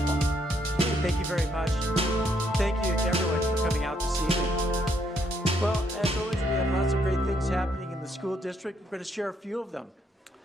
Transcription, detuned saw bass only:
0, 0, Header, 1, 2, 480
1, 0, Start_track
1, 0, Key_signature, 0, "major"
1, 0, Tempo, 582524
1, 1135, Time_signature, 4, 2, 24, 8
1, 8519, End_track
2, 0, Start_track
2, 0, Title_t, "Detuned saw bass"
2, 0, Program_c, 0, 39
2, 0, Note_on_c, 0, 38, 85
2, 147, Note_off_c, 0, 38, 0
2, 177, Note_on_c, 0, 38, 82
2, 282, Note_off_c, 0, 38, 0
2, 417, Note_on_c, 0, 33, 80
2, 628, Note_off_c, 0, 33, 0
2, 657, Note_on_c, 0, 38, 83
2, 868, Note_off_c, 0, 38, 0
2, 898, Note_on_c, 0, 38, 105
2, 1002, Note_off_c, 0, 38, 0
2, 1138, Note_on_c, 0, 33, 96
2, 1348, Note_off_c, 0, 33, 0
2, 1377, Note_on_c, 0, 33, 103
2, 1588, Note_off_c, 0, 33, 0
2, 1617, Note_on_c, 0, 33, 100
2, 1828, Note_off_c, 0, 33, 0
2, 1858, Note_on_c, 0, 45, 95
2, 2068, Note_off_c, 0, 45, 0
2, 2099, Note_on_c, 0, 33, 106
2, 2309, Note_off_c, 0, 33, 0
2, 2335, Note_on_c, 0, 33, 100
2, 2547, Note_off_c, 0, 33, 0
2, 2577, Note_on_c, 0, 40, 89
2, 2788, Note_off_c, 0, 40, 0
2, 2817, Note_on_c, 0, 36, 93
2, 3028, Note_off_c, 0, 36, 0
2, 3057, Note_on_c, 0, 29, 81
2, 3162, Note_off_c, 0, 29, 0
2, 3298, Note_on_c, 0, 29, 92
2, 3509, Note_off_c, 0, 29, 0
2, 3537, Note_on_c, 0, 29, 84
2, 3748, Note_off_c, 0, 29, 0
2, 3778, Note_on_c, 0, 29, 86
2, 3988, Note_off_c, 0, 29, 0
2, 4017, Note_on_c, 0, 29, 82
2, 4122, Note_off_c, 0, 29, 0
2, 4257, Note_on_c, 0, 29, 84
2, 4362, Note_off_c, 0, 29, 0
2, 4496, Note_on_c, 0, 41, 95
2, 4707, Note_off_c, 0, 41, 0
2, 4735, Note_on_c, 0, 29, 98
2, 4841, Note_off_c, 0, 29, 0
2, 4975, Note_on_c, 0, 36, 92
2, 5109, Note_off_c, 0, 36, 0
2, 5215, Note_on_c, 0, 36, 93
2, 6383, Note_off_c, 0, 36, 0
2, 8519, End_track
0, 0, End_of_file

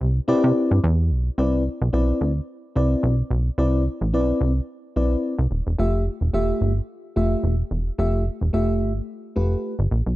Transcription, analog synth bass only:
0, 0, Header, 1, 2, 480
1, 0, Start_track
1, 0, Key_signature, 0, "major"
1, 0, Tempo, 550459
1, 1205, Time_signature, 4, 2, 24, 8
1, 8853, End_track
2, 0, Start_track
2, 0, Title_t, "Analog synth bass"
2, 0, Program_c, 0, 38
2, 6, Note_on_c, 0, 36, 96
2, 176, Note_off_c, 0, 36, 0
2, 246, Note_on_c, 0, 48, 52
2, 300, Note_off_c, 0, 48, 0
2, 383, Note_on_c, 0, 48, 99
2, 457, Note_off_c, 0, 48, 0
2, 621, Note_on_c, 0, 43, 93
2, 696, Note_off_c, 0, 43, 0
2, 730, Note_on_c, 0, 40, 114
2, 964, Note_on_c, 0, 35, 102
2, 977, Note_off_c, 0, 40, 0
2, 1135, Note_off_c, 0, 35, 0
2, 1204, Note_on_c, 0, 36, 105
2, 1471, Note_off_c, 0, 36, 0
2, 1582, Note_on_c, 0, 35, 100
2, 1656, Note_off_c, 0, 35, 0
2, 1684, Note_on_c, 0, 35, 99
2, 1855, Note_off_c, 0, 35, 0
2, 1928, Note_on_c, 0, 38, 92
2, 2098, Note_off_c, 0, 38, 0
2, 2407, Note_on_c, 0, 36, 92
2, 2577, Note_off_c, 0, 36, 0
2, 2643, Note_on_c, 0, 35, 105
2, 2815, Note_off_c, 0, 35, 0
2, 2882, Note_on_c, 0, 35, 96
2, 3054, Note_off_c, 0, 35, 0
2, 3120, Note_on_c, 0, 36, 113
2, 3389, Note_off_c, 0, 36, 0
2, 3500, Note_on_c, 0, 33, 101
2, 3604, Note_on_c, 0, 35, 91
2, 3617, Note_off_c, 0, 33, 0
2, 3775, Note_off_c, 0, 35, 0
2, 3844, Note_on_c, 0, 36, 92
2, 4015, Note_off_c, 0, 36, 0
2, 4328, Note_on_c, 0, 35, 85
2, 4498, Note_off_c, 0, 35, 0
2, 4696, Note_on_c, 0, 36, 95
2, 4772, Note_off_c, 0, 36, 0
2, 4802, Note_on_c, 0, 27, 88
2, 4899, Note_off_c, 0, 27, 0
2, 4941, Note_on_c, 0, 28, 91
2, 5015, Note_off_c, 0, 28, 0
2, 5044, Note_on_c, 0, 29, 105
2, 5311, Note_off_c, 0, 29, 0
2, 5417, Note_on_c, 0, 28, 80
2, 5493, Note_off_c, 0, 28, 0
2, 5522, Note_on_c, 0, 28, 89
2, 5694, Note_off_c, 0, 28, 0
2, 5763, Note_on_c, 0, 31, 83
2, 5935, Note_off_c, 0, 31, 0
2, 6244, Note_on_c, 0, 29, 85
2, 6415, Note_off_c, 0, 29, 0
2, 6483, Note_on_c, 0, 28, 92
2, 6655, Note_off_c, 0, 28, 0
2, 6723, Note_on_c, 0, 28, 90
2, 6895, Note_off_c, 0, 28, 0
2, 6964, Note_on_c, 0, 29, 115
2, 7231, Note_off_c, 0, 29, 0
2, 7337, Note_on_c, 0, 28, 90
2, 7413, Note_off_c, 0, 28, 0
2, 7444, Note_on_c, 0, 29, 90
2, 7684, Note_on_c, 0, 31, 80
2, 7697, Note_off_c, 0, 29, 0
2, 7855, Note_off_c, 0, 31, 0
2, 8166, Note_on_c, 0, 29, 83
2, 8336, Note_off_c, 0, 29, 0
2, 8535, Note_on_c, 0, 31, 98
2, 8612, Note_off_c, 0, 31, 0
2, 8645, Note_on_c, 0, 34, 95
2, 8741, Note_off_c, 0, 34, 0
2, 8776, Note_on_c, 0, 35, 85
2, 8853, Note_off_c, 0, 35, 0
2, 8853, End_track
0, 0, End_of_file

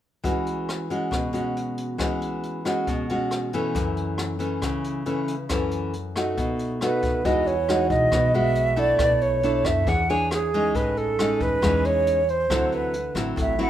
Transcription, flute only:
0, 0, Header, 1, 2, 480
1, 0, Start_track
1, 0, Key_signature, 4, "major"
1, 0, Tempo, 437637
1, 262, Time_signature, 4, 2, 24, 8
1, 15023, End_track
2, 0, Start_track
2, 0, Title_t, "Flute"
2, 0, Program_c, 0, 73
2, 7493, Note_on_c, 0, 71, 70
2, 7957, Note_on_c, 0, 75, 74
2, 7973, Note_off_c, 0, 71, 0
2, 8191, Note_on_c, 0, 73, 72
2, 8208, Note_off_c, 0, 75, 0
2, 8659, Note_off_c, 0, 73, 0
2, 8665, Note_on_c, 0, 75, 78
2, 9156, Note_on_c, 0, 76, 87
2, 9172, Note_off_c, 0, 75, 0
2, 9642, Note_on_c, 0, 74, 87
2, 9658, Note_off_c, 0, 76, 0
2, 10113, Note_on_c, 0, 73, 76
2, 10129, Note_off_c, 0, 74, 0
2, 10596, Note_on_c, 0, 76, 76
2, 10612, Note_off_c, 0, 73, 0
2, 10843, Note_on_c, 0, 78, 86
2, 10860, Note_off_c, 0, 76, 0
2, 11078, Note_on_c, 0, 80, 84
2, 11094, Note_off_c, 0, 78, 0
2, 11312, Note_off_c, 0, 80, 0
2, 11331, Note_on_c, 0, 68, 78
2, 11798, Note_on_c, 0, 71, 73
2, 11814, Note_off_c, 0, 68, 0
2, 12039, Note_on_c, 0, 69, 79
2, 12055, Note_off_c, 0, 71, 0
2, 12526, Note_on_c, 0, 71, 83
2, 12542, Note_off_c, 0, 69, 0
2, 13006, Note_on_c, 0, 73, 93
2, 13022, Note_off_c, 0, 71, 0
2, 13493, Note_on_c, 0, 72, 80
2, 13509, Note_off_c, 0, 73, 0
2, 13974, Note_on_c, 0, 71, 68
2, 13990, Note_off_c, 0, 72, 0
2, 14439, Note_off_c, 0, 71, 0
2, 14712, Note_on_c, 0, 76, 74
2, 14913, Note_off_c, 0, 76, 0
2, 14939, Note_on_c, 0, 78, 74
2, 15023, Note_off_c, 0, 78, 0
2, 15023, End_track
0, 0, End_of_file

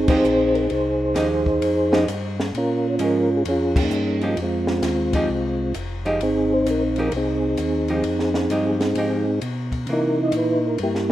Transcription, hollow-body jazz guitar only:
0, 0, Header, 1, 2, 480
1, 0, Start_track
1, 0, Key_signature, -4, "minor"
1, 0, Tempo, 458716
1, 734, Time_signature, 4, 2, 24, 8
1, 11632, End_track
2, 0, Start_track
2, 0, Title_t, "Hollow-body jazz guitar"
2, 0, Program_c, 0, 26
2, 92, Note_on_c, 0, 53, 60
2, 99, Note_on_c, 0, 56, 75
2, 105, Note_on_c, 0, 63, 75
2, 106, Note_on_c, 0, 67, 70
2, 237, Note_off_c, 0, 53, 0
2, 240, Note_off_c, 0, 56, 0
2, 243, Note_off_c, 0, 63, 0
2, 244, Note_off_c, 0, 67, 0
2, 1197, Note_on_c, 0, 53, 61
2, 1206, Note_on_c, 0, 56, 56
2, 1211, Note_on_c, 0, 63, 71
2, 1211, Note_on_c, 0, 67, 67
2, 1495, Note_off_c, 0, 53, 0
2, 1499, Note_off_c, 0, 56, 0
2, 1502, Note_off_c, 0, 63, 0
2, 1502, Note_off_c, 0, 67, 0
2, 2008, Note_on_c, 0, 53, 62
2, 2019, Note_on_c, 0, 63, 68
2, 2021, Note_on_c, 0, 56, 57
2, 2026, Note_on_c, 0, 67, 65
2, 2155, Note_off_c, 0, 53, 0
2, 2161, Note_off_c, 0, 63, 0
2, 2162, Note_off_c, 0, 56, 0
2, 2165, Note_off_c, 0, 67, 0
2, 3132, Note_on_c, 0, 53, 54
2, 3143, Note_on_c, 0, 56, 61
2, 3148, Note_on_c, 0, 61, 52
2, 3423, Note_off_c, 0, 53, 0
2, 3428, Note_off_c, 0, 56, 0
2, 3430, Note_off_c, 0, 61, 0
2, 4421, Note_on_c, 0, 53, 66
2, 4426, Note_on_c, 0, 56, 73
2, 4432, Note_on_c, 0, 63, 60
2, 4434, Note_on_c, 0, 67, 64
2, 4563, Note_off_c, 0, 53, 0
2, 4565, Note_off_c, 0, 56, 0
2, 4568, Note_off_c, 0, 63, 0
2, 4569, Note_off_c, 0, 67, 0
2, 5384, Note_on_c, 0, 53, 71
2, 5387, Note_on_c, 0, 63, 72
2, 5388, Note_on_c, 0, 56, 74
2, 5396, Note_on_c, 0, 67, 74
2, 5524, Note_off_c, 0, 53, 0
2, 5525, Note_off_c, 0, 63, 0
2, 5526, Note_off_c, 0, 56, 0
2, 5530, Note_off_c, 0, 67, 0
2, 6334, Note_on_c, 0, 53, 71
2, 6342, Note_on_c, 0, 56, 75
2, 6344, Note_on_c, 0, 63, 72
2, 6347, Note_on_c, 0, 67, 71
2, 6478, Note_off_c, 0, 53, 0
2, 6482, Note_off_c, 0, 56, 0
2, 6483, Note_off_c, 0, 63, 0
2, 6485, Note_off_c, 0, 67, 0
2, 7304, Note_on_c, 0, 53, 65
2, 7310, Note_on_c, 0, 56, 61
2, 7316, Note_on_c, 0, 63, 72
2, 7317, Note_on_c, 0, 67, 71
2, 7443, Note_off_c, 0, 53, 0
2, 7446, Note_off_c, 0, 56, 0
2, 7449, Note_off_c, 0, 63, 0
2, 7450, Note_off_c, 0, 67, 0
2, 8259, Note_on_c, 0, 53, 60
2, 8261, Note_on_c, 0, 56, 57
2, 8265, Note_on_c, 0, 63, 75
2, 8271, Note_on_c, 0, 67, 63
2, 8401, Note_off_c, 0, 53, 0
2, 8401, Note_off_c, 0, 56, 0
2, 8403, Note_off_c, 0, 63, 0
2, 8407, Note_off_c, 0, 67, 0
2, 8906, Note_on_c, 0, 53, 56
2, 8906, Note_on_c, 0, 56, 65
2, 8913, Note_on_c, 0, 63, 59
2, 8919, Note_on_c, 0, 67, 64
2, 9188, Note_off_c, 0, 53, 0
2, 9188, Note_off_c, 0, 56, 0
2, 9192, Note_off_c, 0, 63, 0
2, 9195, Note_off_c, 0, 67, 0
2, 9394, Note_on_c, 0, 53, 50
2, 9396, Note_on_c, 0, 63, 68
2, 9397, Note_on_c, 0, 56, 62
2, 9403, Note_on_c, 0, 67, 65
2, 9672, Note_off_c, 0, 53, 0
2, 9673, Note_off_c, 0, 63, 0
2, 9674, Note_off_c, 0, 56, 0
2, 9677, Note_off_c, 0, 67, 0
2, 10350, Note_on_c, 0, 52, 57
2, 10358, Note_on_c, 0, 58, 62
2, 11078, Note_off_c, 0, 52, 0
2, 11082, Note_off_c, 0, 58, 0
2, 11632, End_track
0, 0, End_of_file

